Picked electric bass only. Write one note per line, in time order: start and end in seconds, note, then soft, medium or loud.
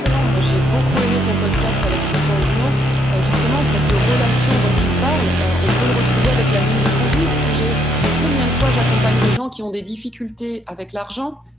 0.06 0.90 C1 medium
0.95 1.50 F#1 medium
1.54 1.81 C1 medium
1.83 2.10 B0 loud
2.12 2.40 D1 medium
2.43 3.27 C1 loud
3.32 3.86 D1 medium
3.90 4.74 B0 medium
4.78 5.62 F1 medium
5.65 6.20 B0 medium
6.25 7.09 C1 medium
7.13 7.98 D1 loud
8.02 8.56 E1 loud
8.60 9.37 B0 medium